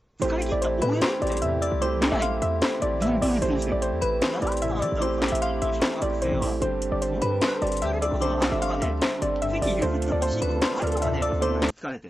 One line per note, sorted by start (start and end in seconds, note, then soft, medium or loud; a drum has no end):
0.20 0.51 A1 loud
0.20 0.86 E3 loud
0.20 0.87 A3 medium
0.20 6.58 A3 medium
0.20 9.78 C4 medium
0.20 0.88 C4 medium
0.20 6.58 E4 medium
0.20 9.78 G4 medium
0.20 0.50 C5 loud
0.20 closed hi-hat medium
0.24 0.88 G4 loud
0.42 closed hi-hat medium
0.52 0.81 A1 loud
0.52 0.60 D5 medium
0.62 0.78 C5 medium
0.62 closed hi-hat medium
0.82 1.01 A2 loud
0.82 0.98 B4 medium
0.82 1.01 B5 medium
0.82 closed hi-hat medium
1.01 1.18 C5 medium
1.01 1.58 C6 medium
1.01 snare loud
1.01 clap loud
1.01 closed hi-hat medium
1.20 1.43 A1 loud
1.20 1.70 E3 medium
1.20 1.71 A3 medium
1.20 1.71 C4 medium
1.20 1.38 D5 medium
1.20 closed hi-hat soft
1.24 1.72 G4 medium
1.24 closed hi-hat medium
1.32 closed hi-hat medium
1.37 closed hi-hat medium
1.42 1.70 E2 loud
1.42 1.59 A2 loud
1.42 1.59 C3 loud
1.42 1.59 E3 loud
1.42 1.58 E5 medium
1.42 closed hi-hat medium
1.62 1.78 D5 medium
1.62 1.81 E6 medium
1.62 closed hi-hat medium
1.72 2.10 C2 loud
1.80 2.47 E3 medium
1.80 2.47 A3 loud
1.80 2.48 C4 medium
1.80 2.10 C5 loud
1.80 2.19 D6 medium
1.80 closed hi-hat medium
1.84 2.49 G4 loud
2.02 snare medium
2.02 clap medium
2.02 closed hi-hat medium
2.12 2.41 A1 loud
2.12 2.20 E5 medium
2.22 2.38 F5 medium
2.22 3.38 C6 medium
2.22 closed hi-hat medium
2.42 2.61 E2 loud
2.42 2.58 E5 medium
2.42 closed hi-hat medium
2.62 2.78 C5 medium
2.62 snare loud
2.62 clap loud
2.62 closed hi-hat medium
2.79 3.20 A1 loud
2.79 3.13 E3 medium
2.79 3.14 A3 medium
2.79 3.15 C4 medium
2.79 2.98 D5 medium
2.79 closed hi-hat medium
2.84 3.16 G4 medium
3.02 3.19 A2 medium
3.02 3.19 C3 loud
3.02 3.19 E3 loud
3.02 3.18 E5 medium
3.02 closed hi-hat medium
3.20 3.41 A1 loud
3.20 3.37 E3 medium
3.20 3.38 A3 medium
3.20 3.39 C4 medium
3.20 3.38 D5 medium
3.20 open hi-hat medium
3.24 3.39 G4 medium
3.40 3.71 A1 loud
3.40 4.07 E3 loud
3.40 4.07 A3 loud
3.40 4.08 C4 medium
3.40 3.70 C5 loud
3.40 closed hi-hat medium
3.44 4.09 G4 loud
3.62 closed hi-hat medium
3.72 3.93 A1 loud
3.72 3.80 D5 medium
3.82 3.98 C5 medium
3.82 closed hi-hat medium
3.92 4.01 E2 loud
4.01 4.21 A1 loud
4.01 4.18 B4 medium
4.01 4.21 B5 medium
4.01 closed hi-hat medium
4.22 4.38 C5 medium
4.22 4.78 C6 medium
4.22 snare loud
4.22 clap loud
4.22 closed hi-hat medium
4.40 4.83 A1 loud
4.40 4.90 E3 medium
4.40 4.91 A3 medium
4.40 4.91 C4 medium
4.40 4.58 D5 medium
4.40 closed hi-hat soft
4.44 4.92 G4 medium
4.44 closed hi-hat medium
4.52 closed hi-hat medium
4.57 closed hi-hat medium
4.62 4.79 A2 loud
4.62 4.79 C3 loud
4.62 4.79 E3 loud
4.62 4.78 E5 medium
4.62 closed hi-hat medium
4.82 4.91 E3 loud
4.82 4.98 D5 medium
4.82 5.01 E6 medium
4.82 closed hi-hat medium
4.92 5.30 A1 loud
4.99 5.66 E3 loud
4.99 5.67 A3 medium
4.99 5.68 C4 loud
4.99 5.30 C5 loud
4.99 5.39 D6 loud
4.99 closed hi-hat medium
5.04 5.68 G4 loud
5.22 snare medium
5.22 clap medium
5.22 closed hi-hat medium
5.28 5.61 A1 loud
5.28 5.40 E5 medium
5.28 closed hi-hat medium
5.35 closed hi-hat medium
5.42 5.58 F5 medium
5.42 6.18 C6 medium
5.42 closed hi-hat medium
5.62 5.81 A1 loud
5.62 5.78 E5 medium
5.62 closed hi-hat medium
5.81 5.98 C5 medium
5.81 snare loud
5.81 clap loud
5.81 closed hi-hat medium
6.00 6.23 A1 loud
6.00 6.34 E3 medium
6.00 6.35 A3 medium
6.00 6.35 C4 medium
6.00 6.18 D5 medium
6.00 closed hi-hat medium
6.05 6.36 G4 medium
6.22 6.31 B1 loud
6.22 6.39 A2 loud
6.22 6.39 C3 loud
6.22 6.39 E3 loud
6.22 6.59 C5 medium
6.22 closed hi-hat medium
6.32 6.41 A1 loud
6.40 6.61 A1 loud
6.40 6.57 E3 medium
6.40 6.58 A3 medium
6.40 6.59 C4 medium
6.40 open hi-hat medium
6.44 6.59 E4 medium
6.60 6.91 G1 loud
6.60 7.27 D3 loud
6.60 7.27 G3 medium
6.60 9.79 G3 medium
6.60 7.28 C4 medium
6.60 11.71 D4 medium
6.60 6.90 C5 loud
6.60 closed hi-hat medium
6.65 7.29 G4 loud
6.82 closed hi-hat medium
6.92 7.21 G1 loud
6.92 7.00 D5 medium
7.02 7.18 C5 medium
7.02 closed hi-hat medium
7.22 7.41 G2 loud
7.22 7.38 B4 medium
7.22 7.41 B5 medium
7.22 closed hi-hat medium
7.42 7.58 C5 medium
7.42 7.98 C6 loud
7.42 snare loud
7.42 clap loud
7.42 closed hi-hat medium
7.60 7.83 G1 loud
7.60 8.10 D3 medium
7.60 8.11 G3 medium
7.60 8.11 C4 medium
7.60 7.78 D5 medium
7.60 closed hi-hat soft
7.64 8.12 G4 medium
7.64 closed hi-hat medium
7.72 closed hi-hat medium
7.77 closed hi-hat medium
7.82 8.10 D2 loud
7.82 7.99 G2 loud
7.82 7.99 D3 loud
7.82 7.98 E5 medium
7.82 closed hi-hat medium
8.02 8.18 D5 medium
8.02 8.21 E6 medium
8.02 closed hi-hat medium
8.12 8.50 B1 loud
8.20 8.87 D3 loud
8.20 8.87 G3 medium
8.20 8.88 C4 medium
8.20 8.50 C5 loud
8.20 8.59 D6 loud
8.20 closed hi-hat medium
8.25 8.89 A4 loud
8.42 snare medium
8.42 clap medium
8.42 closed hi-hat medium
8.52 8.81 G1 loud
8.52 8.60 E5 medium
8.62 8.78 F5 medium
8.62 9.78 C6 medium
8.62 closed hi-hat medium
8.82 9.01 D2 loud
8.82 8.98 E5 medium
8.82 closed hi-hat medium
9.02 9.18 C5 medium
9.02 snare loud
9.02 clap medium
9.02 closed hi-hat medium
9.19 9.60 G1 loud
9.19 9.53 D3 medium
9.19 9.54 G3 medium
9.19 9.55 C4 medium
9.19 9.38 D5 medium
9.19 closed hi-hat medium
9.23 9.55 A4 medium
9.42 9.59 G2 loud
9.42 9.59 D3 loud
9.42 9.58 E5 medium
9.42 closed hi-hat medium
9.60 9.81 G1 loud
9.60 9.77 D3 medium
9.60 9.78 G3 medium
9.60 9.79 C4 medium
9.60 9.78 D5 medium
9.60 open hi-hat medium
9.64 9.79 G4 medium
9.80 10.11 D2 loud
9.80 11.71 C3 medium
9.80 10.46 D3 loud
9.80 11.71 F3 medium
9.80 10.47 A3 loud
9.80 10.48 C4 medium
9.80 11.71 A4 medium
9.80 10.10 C5 loud
9.80 closed hi-hat medium
9.84 10.49 F4 loud
10.02 closed hi-hat medium
10.12 10.33 D2 loud
10.12 10.20 D5 medium
10.22 10.38 C5 medium
10.22 closed hi-hat medium
10.32 10.41 A2 loud
10.42 10.61 D2 loud
10.42 10.58 B4 medium
10.42 10.61 B5 medium
10.42 closed hi-hat medium
10.62 10.78 C5 medium
10.62 11.18 C6 medium
10.62 snare loud
10.62 clap loud
10.62 closed hi-hat medium
10.80 11.30 D2 loud
10.80 11.30 D3 medium
10.80 11.31 A3 medium
10.80 11.32 C4 medium
10.80 10.98 D5 medium
10.80 closed hi-hat soft
10.84 11.32 F4 medium
10.84 closed hi-hat medium
10.92 closed hi-hat medium
10.97 closed hi-hat medium
11.02 11.19 F2 loud
11.02 11.19 A2 medium
11.02 11.19 C3 loud
11.02 11.18 E5 medium
11.02 closed hi-hat medium
11.22 11.38 D5 medium
11.22 11.41 E6 medium
11.22 closed hi-hat medium
11.32 11.70 D2 loud
11.40 11.71 D3 loud
11.40 11.71 A3 medium
11.40 11.71 C4 loud
11.40 11.70 C5 loud
11.40 11.71 D6 loud
11.40 closed hi-hat medium
11.44 11.71 E4 loud
11.62 snare medium
11.62 clap medium
11.62 closed hi-hat medium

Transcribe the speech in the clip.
疲れ切った？OL? みたいな。ぐらいね、貧乏ゆすりしてんの。なんなんだろ、最近の小学生は。そんなに疲れることがあるのかねと。席譲って欲しいことがあるのかねと、そんなに疲れて。